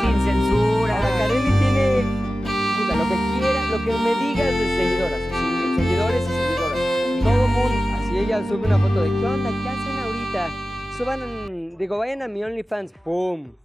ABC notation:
X:1
M:3/4
L:1/8
Q:"Swing" 1/4=125
K:Gm
V:1 name="Fiddle"
B4 c d- | d3 z G2 | B2 G2 B2 | A4 G2 |
A c c d c2 | B4- B z | G6- | G6 |]
V:2 name="Steel-string acoustic guitar"
[C,G,CEG]2 [G,CEG]2 [G,CEG] [CEG] | [G,,D,G,B,DG]2 [G,B,DG] [G,B,DG] [G,B,DG] [G,B,DG] | [G,,D,G,B,DG]2 [G,B,DG] [G,B,DG] [G,B,DG] [G,B,DG] | [F,CFA]2 [F,CFA]2 [F,CFA] [CFA] |
[F,CFA]2 [F,CFA]2 [F,CFA] [CFA] | [G,,D,G,B,DB]2 [G,B,DB] [G,B,DB] [G,B,DB] [G,B,DB] | [G,,D,G,B,DG]6- | [G,,D,G,B,DG]6 |]
V:3 name="Upright bass" clef=bass
C,,2 B,,,2 A,,,2 | G,,,6 | D,,6 | F,,,6 |
F,,,6 | G,,,6 | G,,,6- | G,,,6 |]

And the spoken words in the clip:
sin censura. Ahora, Carelli tiene, puta, lo que quiera, lo que me digas de seguidoras, así, seguidores y seguidoras. ¿Millones? Todo mundo, así ella sube una foto de, ¿qué onda? ¿Qué hacen ahorita? Suban, digo, vayan a mi OnlyFans, ¡pum!